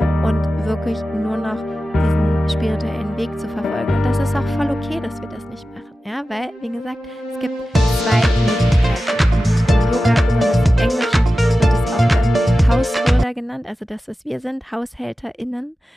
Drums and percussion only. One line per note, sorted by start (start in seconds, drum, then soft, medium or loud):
7.75 kick loud
7.75 closed hi-hat medium
7.75 crash loud
7.75 shaker medium
7.87 shaker medium
7.99 open hi-hat medium
7.99 shaker medium
8.11 shaker medium
8.24 kick loud
8.24 clap loud
8.24 closed hi-hat medium
8.24 shaker medium
8.36 shaker medium
8.48 open hi-hat medium
8.48 shaker soft
8.60 shaker medium
8.72 kick loud
8.72 closed hi-hat medium
8.72 shaker medium
8.84 shaker soft
8.96 open hi-hat medium
8.96 shaker medium
9.08 clap medium
9.08 shaker medium
9.20 kick loud
9.20 clap loud
9.20 closed hi-hat medium
9.20 shaker medium
9.32 shaker medium
9.45 open hi-hat medium
9.45 shaker medium
9.57 shaker medium
9.69 kick loud
9.69 closed hi-hat medium
9.69 shaker medium
9.81 shaker medium
9.93 open hi-hat medium
9.93 shaker medium
10.05 shaker medium
10.17 kick loud
10.17 clap loud
10.17 closed hi-hat medium
10.17 shaker medium
10.29 shaker medium
10.41 open hi-hat medium
10.41 shaker soft
10.53 shaker medium
10.66 kick loud
10.66 closed hi-hat medium
10.66 shaker medium
10.78 shaker medium
10.90 open hi-hat medium
10.90 shaker medium
11.02 clap medium
11.02 shaker medium
11.14 kick loud
11.14 clap loud
11.14 closed hi-hat medium
11.14 shaker medium
11.26 shaker medium
11.39 open hi-hat medium
11.39 shaker medium
11.51 shaker medium
11.62 kick loud
11.62 closed hi-hat medium
11.62 shaker medium
11.75 shaker medium
11.87 open hi-hat medium
11.87 shaker soft
11.99 shaker medium
12.11 kick loud
12.11 clap loud
12.11 closed hi-hat medium
12.11 shaker medium
12.23 shaker medium
12.35 open hi-hat medium
12.35 shaker soft
12.47 shaker medium
12.59 kick loud
12.59 closed hi-hat medium
12.59 shaker medium
12.71 shaker medium
12.83 open hi-hat medium
12.83 shaker medium
12.95 clap medium
12.95 shaker medium
13.07 kick loud
13.07 clap loud
13.07 closed hi-hat medium
13.07 shaker medium
13.20 shaker medium